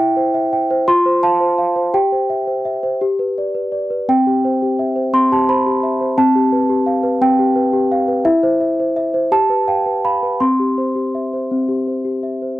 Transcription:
0.00 0.84 E4 medium
0.00 0.28 E5 medium
0.00 0.51 G5 loud
0.17 0.45 C5 medium
0.34 0.62 E5 medium
0.53 0.80 G5 medium
0.71 0.88 C5 medium
0.88 1.90 F4 medium
0.88 1.23 C6 loud
1.06 1.33 C5 medium
1.23 1.51 F5 medium
1.23 1.94 A5 medium
1.40 1.69 C5 soft
1.58 1.86 F5 medium
1.76 1.93 C5 soft
1.94 2.98 G4 medium
1.94 3.01 G5 medium
2.12 2.40 C5 soft
2.30 2.58 E5 soft
2.47 2.76 C5 soft
2.65 2.94 E5 soft
2.83 3.01 C5 soft
3.01 4.05 G4 medium
3.19 3.48 B4 soft
3.38 3.66 D5 soft
3.55 3.83 B4 soft
3.72 4.01 D5 soft
3.90 4.08 B4 soft
4.09 5.12 C4 medium
4.09 5.14 G5 medium
4.27 4.55 G4 soft
4.45 4.72 C5 soft
4.62 4.90 G4 soft
4.79 5.07 E5 medium
4.96 5.24 C5 soft
5.13 6.15 C4 medium
5.13 5.31 C6 medium
5.32 5.59 G4 soft
5.32 5.49 A5 medium
5.49 5.77 C5 soft
5.49 6.18 B5 medium
5.66 5.94 G4 soft
5.83 6.11 E5 medium
6.01 6.18 C5 soft
6.18 7.20 C4 medium
6.18 7.21 A5 medium
6.35 6.63 G4 soft
6.52 6.80 B4 medium
6.69 6.97 G4 soft
6.86 7.14 F5 medium
7.03 7.31 B4 medium
7.21 8.22 C4 medium
7.21 8.25 G5 loud
7.39 7.66 G4 soft
7.56 7.83 B4 medium
7.73 8.01 G4 medium
7.92 8.19 F5 medium
8.08 8.25 B4 soft
8.25 9.28 E4 medium
8.25 8.59 E5 loud
8.43 8.71 C5 medium
8.61 8.89 E5 medium
8.80 9.07 C5 soft
8.96 9.25 E5 medium
9.14 9.32 C5 medium
9.32 10.37 G4 medium
9.32 9.68 A5 loud
9.50 9.78 B4 soft
9.68 9.97 F5 soft
9.68 10.04 G5 medium
9.86 10.15 B4 soft
10.04 10.33 F5 soft
10.04 10.41 B5 medium
10.23 10.41 B4 soft
10.40 11.50 C4 medium
10.40 12.24 C6 medium
10.60 10.89 G4 soft
10.78 11.07 C5 soft
10.95 11.25 G4 soft
11.15 11.44 E5 soft
11.33 11.62 C5 soft
11.51 12.57 C4 soft
11.68 11.98 G4 soft
11.87 12.17 C5 soft
12.05 12.35 G4 soft
12.23 12.53 E5 soft
12.42 12.59 C5 soft

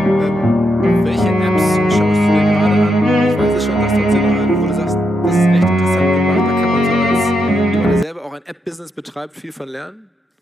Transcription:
0.00 1.13 D#2 soft
0.00 0.42 A#2 soft
0.00 1.13 D#3 soft
0.00 0.44 G3 medium
0.06 0.79 G3 soft
0.43 1.15 A#2 soft
0.80 0.99 F3 medium
0.80 1.16 G3 soft
1.18 1.90 G#2 soft
1.18 1.95 F#3 medium
1.55 2.27 D#3 soft
1.92 2.64 G#2 soft
1.92 3.02 G#3 medium
2.28 3.00 D#3 soft
2.65 3.36 G#2 soft
3.01 3.37 D#3 soft
3.01 3.37 B3 medium
3.39 5.57 C#2 medium
3.39 4.83 G#3 medium
3.76 4.85 G#2 soft
4.12 5.57 C#3 soft
4.49 5.22 F3 soft
4.87 5.59 G#2 soft
5.24 5.60 F3 soft
5.24 5.63 F3 medium
5.62 7.79 F#2 soft
5.62 6.38 F#3 medium
6.00 6.72 C#3 soft
6.36 7.09 F#3 soft
6.36 7.49 A#3 medium
6.73 7.47 C#3 soft
7.11 7.82 F#3 soft
7.48 7.83 C#3 soft
7.48 7.85 G#3 medium
7.83 8.03 C#2 medium
7.83 8.03 F3 medium

